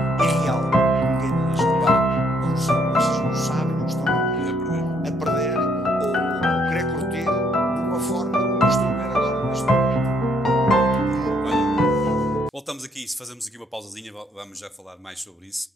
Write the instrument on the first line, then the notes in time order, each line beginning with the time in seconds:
upright piano
Already playing: C2 C3 E5 C6 E6
0.19 E3 D5 D6
0.47 C3
0.72 C2 C5 E5 C6
1.02 C3
1.31 E3
1.59 C3 A#4 A#5
1.87 C2 E5 C6 E6
2.16 C3
2.44 E3
2.69 C3 D5 D6
2.95 A#3 E5 C6 E6
3.24 C3
3.52 E3
3.80 C3
4.07 B1 F#5 B5 F#6
4.38 F#2
4.68 E3
4.97 F#2
5.26 B1 E5 E6
5.56 F#2 D#5 D#6
5.85 F#3 E5 E6
6.14 F#2 F#5 F#6
6.41 E2 G5 E6 G6
6.73 B2
7.01 G3
7.27 B2 D5 D6
7.53 B3 E5 B5 E6
7.82 B2
8.09 G3
8.34 B2 D5 D6
8.61 C2 E5 C6 E6
8.90 C3
9.15 A3 D5 D6
9.43 C3
9.68 C2 C5 E5 C6
9.95 C3
10.21 A#3
10.45 C3 A#4 A#5
10.67 C2 C6
10.72 C5 A5
10.98 G2
11.26 A3
11.51 G2 A4 A5
11.78 D2 B4 B5
12.07 A2
12.35 A3